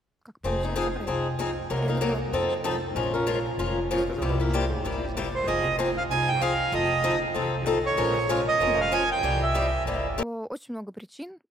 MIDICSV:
0, 0, Header, 1, 4, 480
1, 0, Start_track
1, 0, Key_signature, -4, "minor"
1, 0, Tempo, 314136
1, 665, Time_signature, 4, 2, 24, 8
1, 15631, End_track
2, 0, Start_track
2, 0, Title_t, "Accordion"
2, 0, Program_c, 0, 21
2, 8172, Note_on_c, 0, 72, 59
2, 8348, Note_off_c, 0, 72, 0
2, 8361, Note_on_c, 0, 75, 70
2, 8803, Note_off_c, 0, 75, 0
2, 9129, Note_on_c, 0, 77, 74
2, 9215, Note_off_c, 0, 77, 0
2, 9327, Note_on_c, 0, 80, 85
2, 9598, Note_on_c, 0, 79, 85
2, 9609, Note_off_c, 0, 80, 0
2, 9797, Note_on_c, 0, 77, 77
2, 9799, Note_off_c, 0, 79, 0
2, 10287, Note_off_c, 0, 77, 0
2, 10296, Note_on_c, 0, 75, 71
2, 10991, Note_off_c, 0, 75, 0
2, 12007, Note_on_c, 0, 73, 70
2, 12895, Note_off_c, 0, 73, 0
2, 12958, Note_on_c, 0, 75, 85
2, 13446, Note_off_c, 0, 75, 0
2, 13457, Note_on_c, 0, 77, 77
2, 13646, Note_off_c, 0, 77, 0
2, 13646, Note_on_c, 0, 80, 88
2, 13897, Note_off_c, 0, 80, 0
2, 13930, Note_on_c, 0, 79, 87
2, 14404, Note_on_c, 0, 76, 68
2, 14411, Note_off_c, 0, 79, 0
2, 15025, Note_off_c, 0, 76, 0
2, 15631, End_track
3, 0, Start_track
3, 0, Title_t, "Steel-string acoustic guitar"
3, 0, Program_c, 1, 25
3, 676, Note_on_c, 1, 60, 55
3, 678, Note_on_c, 1, 53, 47
3, 690, Note_on_c, 1, 63, 57
3, 695, Note_on_c, 1, 68, 53
3, 941, Note_off_c, 1, 60, 0
3, 942, Note_off_c, 1, 53, 0
3, 942, Note_off_c, 1, 68, 0
3, 948, Note_off_c, 1, 63, 0
3, 961, Note_on_c, 1, 68, 41
3, 981, Note_on_c, 1, 63, 36
3, 986, Note_on_c, 1, 60, 35
3, 1143, Note_off_c, 1, 63, 0
3, 1145, Note_off_c, 1, 60, 0
3, 1145, Note_off_c, 1, 68, 0
3, 1155, Note_on_c, 1, 53, 70
3, 1161, Note_on_c, 1, 63, 77
3, 1163, Note_on_c, 1, 60, 69
3, 1170, Note_on_c, 1, 68, 71
3, 1313, Note_off_c, 1, 53, 0
3, 1316, Note_off_c, 1, 63, 0
3, 1317, Note_off_c, 1, 60, 0
3, 1320, Note_off_c, 1, 68, 0
3, 1634, Note_on_c, 1, 53, 46
3, 1641, Note_on_c, 1, 60, 49
3, 1645, Note_on_c, 1, 63, 54
3, 1648, Note_on_c, 1, 68, 57
3, 1930, Note_off_c, 1, 53, 0
3, 1933, Note_off_c, 1, 60, 0
3, 1935, Note_off_c, 1, 63, 0
3, 1937, Note_off_c, 1, 68, 0
3, 2121, Note_on_c, 1, 53, 68
3, 2128, Note_on_c, 1, 60, 70
3, 2134, Note_on_c, 1, 63, 69
3, 2139, Note_on_c, 1, 68, 69
3, 2277, Note_off_c, 1, 53, 0
3, 2280, Note_off_c, 1, 60, 0
3, 2283, Note_off_c, 1, 63, 0
3, 2286, Note_off_c, 1, 68, 0
3, 2596, Note_on_c, 1, 48, 54
3, 2601, Note_on_c, 1, 54, 52
3, 2602, Note_on_c, 1, 58, 53
3, 2603, Note_on_c, 1, 63, 53
3, 2609, Note_on_c, 1, 70, 57
3, 2852, Note_off_c, 1, 70, 0
3, 2863, Note_off_c, 1, 48, 0
3, 2865, Note_off_c, 1, 54, 0
3, 2866, Note_off_c, 1, 58, 0
3, 2867, Note_off_c, 1, 63, 0
3, 2870, Note_on_c, 1, 70, 44
3, 2886, Note_on_c, 1, 63, 38
3, 2897, Note_on_c, 1, 58, 38
3, 3060, Note_off_c, 1, 58, 0
3, 3061, Note_off_c, 1, 70, 0
3, 3064, Note_off_c, 1, 63, 0
3, 3070, Note_on_c, 1, 48, 75
3, 3071, Note_on_c, 1, 54, 70
3, 3078, Note_on_c, 1, 58, 74
3, 3083, Note_on_c, 1, 63, 78
3, 3085, Note_on_c, 1, 70, 71
3, 3232, Note_off_c, 1, 48, 0
3, 3232, Note_off_c, 1, 54, 0
3, 3236, Note_off_c, 1, 58, 0
3, 3238, Note_off_c, 1, 63, 0
3, 3239, Note_off_c, 1, 70, 0
3, 3565, Note_on_c, 1, 53, 50
3, 3568, Note_on_c, 1, 60, 60
3, 3574, Note_on_c, 1, 63, 60
3, 3576, Note_on_c, 1, 69, 53
3, 3857, Note_off_c, 1, 53, 0
3, 3858, Note_off_c, 1, 60, 0
3, 3861, Note_off_c, 1, 63, 0
3, 3862, Note_off_c, 1, 69, 0
3, 4036, Note_on_c, 1, 60, 73
3, 4037, Note_on_c, 1, 53, 69
3, 4042, Note_on_c, 1, 63, 73
3, 4051, Note_on_c, 1, 69, 75
3, 4196, Note_off_c, 1, 53, 0
3, 4196, Note_off_c, 1, 60, 0
3, 4198, Note_off_c, 1, 63, 0
3, 4203, Note_off_c, 1, 69, 0
3, 4519, Note_on_c, 1, 53, 56
3, 4525, Note_on_c, 1, 56, 50
3, 4527, Note_on_c, 1, 61, 57
3, 4528, Note_on_c, 1, 65, 55
3, 4531, Note_on_c, 1, 70, 59
3, 4775, Note_off_c, 1, 70, 0
3, 4781, Note_off_c, 1, 65, 0
3, 4786, Note_off_c, 1, 53, 0
3, 4788, Note_off_c, 1, 56, 0
3, 4789, Note_off_c, 1, 61, 0
3, 4794, Note_on_c, 1, 70, 47
3, 4799, Note_on_c, 1, 65, 41
3, 4813, Note_on_c, 1, 61, 43
3, 4976, Note_off_c, 1, 61, 0
3, 4984, Note_off_c, 1, 70, 0
3, 4987, Note_off_c, 1, 65, 0
3, 4989, Note_on_c, 1, 53, 66
3, 4993, Note_on_c, 1, 56, 73
3, 4994, Note_on_c, 1, 61, 70
3, 5005, Note_on_c, 1, 65, 84
3, 5006, Note_on_c, 1, 70, 72
3, 5152, Note_off_c, 1, 53, 0
3, 5155, Note_off_c, 1, 56, 0
3, 5155, Note_off_c, 1, 61, 0
3, 5160, Note_off_c, 1, 65, 0
3, 5161, Note_off_c, 1, 70, 0
3, 5485, Note_on_c, 1, 53, 49
3, 5486, Note_on_c, 1, 56, 52
3, 5487, Note_on_c, 1, 61, 55
3, 5491, Note_on_c, 1, 65, 64
3, 5494, Note_on_c, 1, 70, 58
3, 5777, Note_off_c, 1, 53, 0
3, 5778, Note_off_c, 1, 56, 0
3, 5778, Note_off_c, 1, 61, 0
3, 5781, Note_off_c, 1, 65, 0
3, 5782, Note_off_c, 1, 70, 0
3, 5969, Note_on_c, 1, 56, 66
3, 5972, Note_on_c, 1, 53, 70
3, 5975, Note_on_c, 1, 61, 70
3, 5980, Note_on_c, 1, 65, 72
3, 5984, Note_on_c, 1, 70, 78
3, 6123, Note_off_c, 1, 56, 0
3, 6124, Note_off_c, 1, 53, 0
3, 6126, Note_off_c, 1, 61, 0
3, 6128, Note_off_c, 1, 65, 0
3, 6130, Note_off_c, 1, 70, 0
3, 6444, Note_on_c, 1, 48, 58
3, 6444, Note_on_c, 1, 55, 52
3, 6448, Note_on_c, 1, 58, 53
3, 6450, Note_on_c, 1, 64, 57
3, 6456, Note_on_c, 1, 67, 61
3, 6700, Note_off_c, 1, 67, 0
3, 6708, Note_off_c, 1, 48, 0
3, 6708, Note_off_c, 1, 55, 0
3, 6711, Note_off_c, 1, 58, 0
3, 6711, Note_off_c, 1, 64, 0
3, 6718, Note_on_c, 1, 67, 45
3, 6733, Note_on_c, 1, 58, 40
3, 6733, Note_on_c, 1, 64, 41
3, 6906, Note_off_c, 1, 67, 0
3, 6914, Note_off_c, 1, 58, 0
3, 6914, Note_off_c, 1, 64, 0
3, 6929, Note_on_c, 1, 48, 73
3, 6936, Note_on_c, 1, 58, 73
3, 6938, Note_on_c, 1, 64, 74
3, 6939, Note_on_c, 1, 55, 72
3, 6949, Note_on_c, 1, 67, 80
3, 7083, Note_off_c, 1, 48, 0
3, 7086, Note_off_c, 1, 58, 0
3, 7087, Note_off_c, 1, 64, 0
3, 7088, Note_off_c, 1, 55, 0
3, 7093, Note_off_c, 1, 67, 0
3, 7404, Note_on_c, 1, 48, 49
3, 7414, Note_on_c, 1, 55, 50
3, 7416, Note_on_c, 1, 58, 54
3, 7421, Note_on_c, 1, 64, 54
3, 7421, Note_on_c, 1, 67, 61
3, 7697, Note_off_c, 1, 48, 0
3, 7702, Note_off_c, 1, 55, 0
3, 7703, Note_off_c, 1, 58, 0
3, 7705, Note_off_c, 1, 64, 0
3, 7705, Note_off_c, 1, 67, 0
3, 7895, Note_on_c, 1, 55, 63
3, 7896, Note_on_c, 1, 48, 66
3, 7902, Note_on_c, 1, 58, 75
3, 7902, Note_on_c, 1, 67, 75
3, 7908, Note_on_c, 1, 64, 72
3, 8046, Note_off_c, 1, 48, 0
3, 8046, Note_off_c, 1, 55, 0
3, 8049, Note_off_c, 1, 58, 0
3, 8049, Note_off_c, 1, 67, 0
3, 8052, Note_off_c, 1, 64, 0
3, 8365, Note_on_c, 1, 53, 53
3, 8371, Note_on_c, 1, 60, 49
3, 8376, Note_on_c, 1, 63, 54
3, 8377, Note_on_c, 1, 68, 66
3, 8657, Note_off_c, 1, 53, 0
3, 8660, Note_off_c, 1, 60, 0
3, 8663, Note_off_c, 1, 63, 0
3, 8663, Note_off_c, 1, 68, 0
3, 8842, Note_on_c, 1, 53, 77
3, 8842, Note_on_c, 1, 60, 74
3, 8855, Note_on_c, 1, 68, 76
3, 8856, Note_on_c, 1, 63, 75
3, 8999, Note_off_c, 1, 53, 0
3, 8999, Note_off_c, 1, 60, 0
3, 9005, Note_off_c, 1, 68, 0
3, 9006, Note_off_c, 1, 63, 0
3, 9334, Note_on_c, 1, 53, 54
3, 9340, Note_on_c, 1, 63, 61
3, 9341, Note_on_c, 1, 60, 58
3, 9349, Note_on_c, 1, 68, 60
3, 9621, Note_off_c, 1, 53, 0
3, 9624, Note_off_c, 1, 60, 0
3, 9624, Note_off_c, 1, 63, 0
3, 9629, Note_off_c, 1, 68, 0
3, 9801, Note_on_c, 1, 53, 65
3, 9805, Note_on_c, 1, 60, 72
3, 9813, Note_on_c, 1, 63, 77
3, 9816, Note_on_c, 1, 68, 78
3, 9958, Note_off_c, 1, 53, 0
3, 9960, Note_off_c, 1, 60, 0
3, 9963, Note_off_c, 1, 63, 0
3, 9965, Note_off_c, 1, 68, 0
3, 10273, Note_on_c, 1, 60, 59
3, 10275, Note_on_c, 1, 53, 62
3, 10279, Note_on_c, 1, 63, 59
3, 10293, Note_on_c, 1, 69, 62
3, 10570, Note_off_c, 1, 60, 0
3, 10571, Note_off_c, 1, 53, 0
3, 10573, Note_off_c, 1, 63, 0
3, 10580, Note_off_c, 1, 69, 0
3, 10752, Note_on_c, 1, 53, 67
3, 10756, Note_on_c, 1, 60, 82
3, 10762, Note_on_c, 1, 63, 80
3, 10767, Note_on_c, 1, 69, 77
3, 10912, Note_off_c, 1, 53, 0
3, 10914, Note_off_c, 1, 60, 0
3, 10918, Note_off_c, 1, 63, 0
3, 10920, Note_off_c, 1, 69, 0
3, 11222, Note_on_c, 1, 53, 53
3, 11236, Note_on_c, 1, 60, 59
3, 11240, Note_on_c, 1, 63, 57
3, 11242, Note_on_c, 1, 69, 60
3, 11524, Note_off_c, 1, 53, 0
3, 11531, Note_off_c, 1, 60, 0
3, 11533, Note_off_c, 1, 63, 0
3, 11534, Note_off_c, 1, 69, 0
3, 11701, Note_on_c, 1, 53, 74
3, 11712, Note_on_c, 1, 60, 74
3, 11712, Note_on_c, 1, 63, 79
3, 11725, Note_on_c, 1, 69, 84
3, 11866, Note_off_c, 1, 53, 0
3, 11872, Note_off_c, 1, 60, 0
3, 11872, Note_off_c, 1, 63, 0
3, 11878, Note_off_c, 1, 69, 0
3, 12181, Note_on_c, 1, 53, 63
3, 12187, Note_on_c, 1, 56, 57
3, 12192, Note_on_c, 1, 61, 64
3, 12193, Note_on_c, 1, 70, 67
3, 12195, Note_on_c, 1, 65, 61
3, 12482, Note_off_c, 1, 53, 0
3, 12485, Note_off_c, 1, 56, 0
3, 12488, Note_off_c, 1, 61, 0
3, 12489, Note_off_c, 1, 65, 0
3, 12489, Note_off_c, 1, 70, 0
3, 12670, Note_on_c, 1, 53, 74
3, 12674, Note_on_c, 1, 61, 82
3, 12677, Note_on_c, 1, 56, 74
3, 12682, Note_on_c, 1, 65, 76
3, 12685, Note_on_c, 1, 70, 88
3, 12830, Note_off_c, 1, 53, 0
3, 12832, Note_off_c, 1, 61, 0
3, 12834, Note_off_c, 1, 56, 0
3, 12836, Note_off_c, 1, 65, 0
3, 12837, Note_off_c, 1, 70, 0
3, 13146, Note_on_c, 1, 53, 59
3, 13155, Note_on_c, 1, 56, 54
3, 13159, Note_on_c, 1, 61, 61
3, 13162, Note_on_c, 1, 65, 56
3, 13163, Note_on_c, 1, 70, 61
3, 13444, Note_off_c, 1, 53, 0
3, 13449, Note_off_c, 1, 56, 0
3, 13450, Note_off_c, 1, 61, 0
3, 13452, Note_off_c, 1, 65, 0
3, 13453, Note_off_c, 1, 70, 0
3, 13623, Note_on_c, 1, 53, 70
3, 13631, Note_on_c, 1, 56, 76
3, 13636, Note_on_c, 1, 61, 70
3, 13639, Note_on_c, 1, 70, 79
3, 13641, Note_on_c, 1, 65, 78
3, 13786, Note_off_c, 1, 53, 0
3, 13789, Note_off_c, 1, 56, 0
3, 13792, Note_off_c, 1, 61, 0
3, 13794, Note_off_c, 1, 65, 0
3, 13794, Note_off_c, 1, 70, 0
3, 14104, Note_on_c, 1, 48, 54
3, 14107, Note_on_c, 1, 55, 53
3, 14116, Note_on_c, 1, 64, 60
3, 14118, Note_on_c, 1, 58, 53
3, 14122, Note_on_c, 1, 67, 60
3, 14402, Note_off_c, 1, 48, 0
3, 14404, Note_off_c, 1, 55, 0
3, 14408, Note_off_c, 1, 64, 0
3, 14409, Note_off_c, 1, 58, 0
3, 14411, Note_off_c, 1, 67, 0
3, 14584, Note_on_c, 1, 48, 68
3, 14587, Note_on_c, 1, 55, 68
3, 14594, Note_on_c, 1, 58, 78
3, 14597, Note_on_c, 1, 64, 73
3, 14598, Note_on_c, 1, 67, 80
3, 14745, Note_off_c, 1, 48, 0
3, 14747, Note_off_c, 1, 55, 0
3, 14750, Note_off_c, 1, 58, 0
3, 14751, Note_off_c, 1, 64, 0
3, 14752, Note_off_c, 1, 67, 0
3, 15081, Note_on_c, 1, 55, 55
3, 15085, Note_on_c, 1, 48, 50
3, 15087, Note_on_c, 1, 58, 55
3, 15095, Note_on_c, 1, 64, 57
3, 15097, Note_on_c, 1, 67, 59
3, 15369, Note_off_c, 1, 55, 0
3, 15371, Note_off_c, 1, 48, 0
3, 15373, Note_off_c, 1, 58, 0
3, 15377, Note_off_c, 1, 64, 0
3, 15378, Note_off_c, 1, 67, 0
3, 15552, Note_on_c, 1, 48, 71
3, 15552, Note_on_c, 1, 55, 72
3, 15563, Note_on_c, 1, 58, 75
3, 15564, Note_on_c, 1, 67, 69
3, 15566, Note_on_c, 1, 64, 68
3, 15631, Note_off_c, 1, 48, 0
3, 15631, Note_off_c, 1, 55, 0
3, 15631, Note_off_c, 1, 58, 0
3, 15631, Note_off_c, 1, 64, 0
3, 15631, Note_off_c, 1, 67, 0
3, 15631, End_track
4, 0, Start_track
4, 0, Title_t, "Upright bass"
4, 0, Program_c, 2, 32
4, 668, Note_on_c, 2, 29, 68
4, 1436, Note_off_c, 2, 29, 0
4, 1630, Note_on_c, 2, 36, 63
4, 2398, Note_off_c, 2, 36, 0
4, 2600, Note_on_c, 2, 36, 70
4, 3365, Note_off_c, 2, 36, 0
4, 3554, Note_on_c, 2, 41, 62
4, 4321, Note_off_c, 2, 41, 0
4, 4507, Note_on_c, 2, 34, 76
4, 5277, Note_off_c, 2, 34, 0
4, 5466, Note_on_c, 2, 29, 62
4, 6236, Note_off_c, 2, 29, 0
4, 6423, Note_on_c, 2, 36, 78
4, 7195, Note_off_c, 2, 36, 0
4, 7397, Note_on_c, 2, 31, 63
4, 8163, Note_off_c, 2, 31, 0
4, 8359, Note_on_c, 2, 29, 72
4, 9123, Note_off_c, 2, 29, 0
4, 9306, Note_on_c, 2, 36, 63
4, 10075, Note_off_c, 2, 36, 0
4, 10271, Note_on_c, 2, 29, 78
4, 11038, Note_off_c, 2, 29, 0
4, 11224, Note_on_c, 2, 36, 67
4, 11993, Note_off_c, 2, 36, 0
4, 12184, Note_on_c, 2, 34, 79
4, 12952, Note_off_c, 2, 34, 0
4, 13143, Note_on_c, 2, 29, 66
4, 13911, Note_off_c, 2, 29, 0
4, 14106, Note_on_c, 2, 36, 78
4, 14871, Note_off_c, 2, 36, 0
4, 15060, Note_on_c, 2, 31, 63
4, 15631, Note_off_c, 2, 31, 0
4, 15631, End_track
0, 0, End_of_file